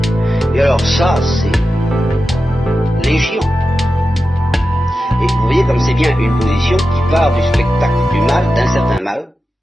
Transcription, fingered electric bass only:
0, 0, Header, 1, 2, 480
1, 0, Start_track
1, 0, Tempo, 750000
1, 25, Time_signature, 4, 2, 24, 8
1, 5747, End_track
2, 0, Start_track
2, 0, Title_t, "Fingered electric bass"
2, 0, Program_c, 0, 33
2, 0, Note_on_c, 0, 33, 93
2, 243, Note_off_c, 0, 33, 0
2, 264, Note_on_c, 0, 28, 85
2, 963, Note_off_c, 0, 28, 0
2, 984, Note_on_c, 0, 33, 96
2, 1325, Note_off_c, 0, 33, 0
2, 1348, Note_on_c, 0, 31, 78
2, 1450, Note_off_c, 0, 31, 0
2, 1464, Note_on_c, 0, 28, 89
2, 1677, Note_off_c, 0, 28, 0
2, 1703, Note_on_c, 0, 33, 71
2, 1917, Note_off_c, 0, 33, 0
2, 1942, Note_on_c, 0, 35, 92
2, 2053, Note_off_c, 0, 35, 0
2, 2184, Note_on_c, 0, 29, 83
2, 3122, Note_off_c, 0, 29, 0
2, 3269, Note_on_c, 0, 35, 98
2, 4083, Note_off_c, 0, 35, 0
2, 4105, Note_on_c, 0, 29, 86
2, 4803, Note_off_c, 0, 29, 0
2, 4824, Note_on_c, 0, 35, 98
2, 5165, Note_off_c, 0, 35, 0
2, 5189, Note_on_c, 0, 33, 80
2, 5544, Note_off_c, 0, 33, 0
2, 5544, Note_on_c, 0, 35, 77
2, 5747, Note_off_c, 0, 35, 0
2, 5747, End_track
0, 0, End_of_file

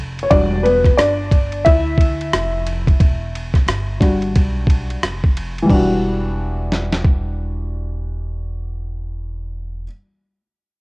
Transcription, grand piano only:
0, 0, Header, 1, 2, 480
1, 0, Start_track
1, 0, Key_signature, 1, "minor"
1, 0, Tempo, 674157
1, 214, Time_signature, 4, 2, 24, 8
1, 7691, End_track
2, 0, Start_track
2, 0, Title_t, "Grand piano"
2, 0, Program_c, 0, 0
2, 162, Note_on_c, 0, 73, 63
2, 208, Note_off_c, 0, 73, 0
2, 215, Note_on_c, 0, 55, 49
2, 217, Note_on_c, 0, 74, 92
2, 218, Note_on_c, 0, 62, 72
2, 225, Note_on_c, 0, 66, 57
2, 445, Note_off_c, 0, 62, 0
2, 450, Note_on_c, 0, 71, 80
2, 462, Note_on_c, 0, 59, 59
2, 463, Note_off_c, 0, 74, 0
2, 554, Note_off_c, 0, 55, 0
2, 560, Note_off_c, 0, 66, 0
2, 682, Note_off_c, 0, 59, 0
2, 694, Note_on_c, 0, 74, 83
2, 700, Note_off_c, 0, 71, 0
2, 702, Note_on_c, 0, 62, 72
2, 1150, Note_off_c, 0, 62, 0
2, 1173, Note_on_c, 0, 76, 87
2, 1178, Note_on_c, 0, 64, 69
2, 1189, Note_off_c, 0, 74, 0
2, 2849, Note_on_c, 0, 55, 43
2, 2852, Note_on_c, 0, 62, 44
2, 2858, Note_on_c, 0, 66, 51
2, 3543, Note_off_c, 0, 55, 0
2, 3545, Note_off_c, 0, 62, 0
2, 3545, Note_off_c, 0, 76, 0
2, 3548, Note_off_c, 0, 64, 0
2, 3548, Note_off_c, 0, 66, 0
2, 4004, Note_on_c, 0, 52, 67
2, 4028, Note_on_c, 0, 55, 60
2, 4058, Note_on_c, 0, 62, 59
2, 4085, Note_on_c, 0, 66, 73
2, 6989, Note_off_c, 0, 52, 0
2, 7001, Note_off_c, 0, 55, 0
2, 7016, Note_off_c, 0, 62, 0
2, 7029, Note_off_c, 0, 66, 0
2, 7691, End_track
0, 0, End_of_file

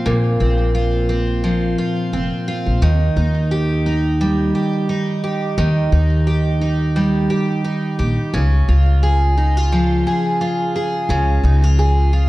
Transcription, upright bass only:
0, 0, Header, 1, 2, 480
1, 0, Start_track
1, 0, Key_signature, -3, "major"
1, 0, Tempo, 689655
1, 42, Time_signature, 4, 2, 24, 8
1, 8553, End_track
2, 0, Start_track
2, 0, Title_t, "Upright bass"
2, 0, Program_c, 0, 32
2, 42, Note_on_c, 0, 34, 99
2, 248, Note_off_c, 0, 34, 0
2, 281, Note_on_c, 0, 34, 93
2, 1214, Note_off_c, 0, 34, 0
2, 1480, Note_on_c, 0, 29, 80
2, 1593, Note_off_c, 0, 29, 0
2, 1854, Note_on_c, 0, 34, 87
2, 1943, Note_off_c, 0, 34, 0
2, 1960, Note_on_c, 0, 39, 95
2, 2166, Note_off_c, 0, 39, 0
2, 2202, Note_on_c, 0, 39, 103
2, 3134, Note_off_c, 0, 39, 0
2, 3881, Note_on_c, 0, 39, 98
2, 4087, Note_off_c, 0, 39, 0
2, 4121, Note_on_c, 0, 39, 98
2, 5054, Note_off_c, 0, 39, 0
2, 5562, Note_on_c, 0, 34, 94
2, 5674, Note_off_c, 0, 34, 0
2, 5802, Note_on_c, 0, 37, 105
2, 6007, Note_off_c, 0, 37, 0
2, 6043, Note_on_c, 0, 37, 96
2, 6975, Note_off_c, 0, 37, 0
2, 7719, Note_on_c, 0, 37, 105
2, 7926, Note_off_c, 0, 37, 0
2, 7959, Note_on_c, 0, 37, 107
2, 8553, Note_off_c, 0, 37, 0
2, 8553, End_track
0, 0, End_of_file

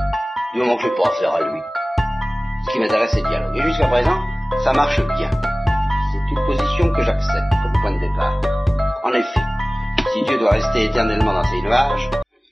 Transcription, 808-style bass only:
0, 0, Header, 1, 2, 480
1, 0, Start_track
1, 0, Tempo, 461538
1, 136, Time_signature, 4, 2, 24, 8
1, 12716, End_track
2, 0, Start_track
2, 0, Title_t, "808-style bass"
2, 0, Program_c, 0, 38
2, 0, Note_on_c, 0, 31, 105
2, 107, Note_off_c, 0, 31, 0
2, 2056, Note_on_c, 0, 26, 110
2, 2747, Note_off_c, 0, 26, 0
2, 3254, Note_on_c, 0, 26, 105
2, 3946, Note_off_c, 0, 26, 0
2, 3976, Note_on_c, 0, 26, 111
2, 4206, Note_off_c, 0, 26, 0
2, 4215, Note_on_c, 0, 26, 104
2, 5137, Note_off_c, 0, 26, 0
2, 5175, Note_on_c, 0, 26, 108
2, 5521, Note_off_c, 0, 26, 0
2, 5536, Note_on_c, 0, 26, 99
2, 5882, Note_off_c, 0, 26, 0
2, 5896, Note_on_c, 0, 31, 107
2, 7055, Note_off_c, 0, 31, 0
2, 7095, Note_on_c, 0, 31, 103
2, 7787, Note_off_c, 0, 31, 0
2, 7815, Note_on_c, 0, 31, 112
2, 8046, Note_off_c, 0, 31, 0
2, 8054, Note_on_c, 0, 31, 102
2, 8976, Note_off_c, 0, 31, 0
2, 9014, Note_on_c, 0, 31, 101
2, 9246, Note_off_c, 0, 31, 0
2, 9736, Note_on_c, 0, 26, 113
2, 10427, Note_off_c, 0, 26, 0
2, 10935, Note_on_c, 0, 26, 104
2, 11626, Note_off_c, 0, 26, 0
2, 11655, Note_on_c, 0, 26, 112
2, 11886, Note_off_c, 0, 26, 0
2, 11895, Note_on_c, 0, 26, 102
2, 12716, Note_off_c, 0, 26, 0
2, 12716, End_track
0, 0, End_of_file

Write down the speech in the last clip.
Du moment que je affaire à lui. Ce qui m'intéresse, c'est le dialogue. Et jusqu'à présent, ça marche bien. C'est une position que j'accepte comme point de départ. En effet, si Dieu doit rester éternellement dans ses nuages,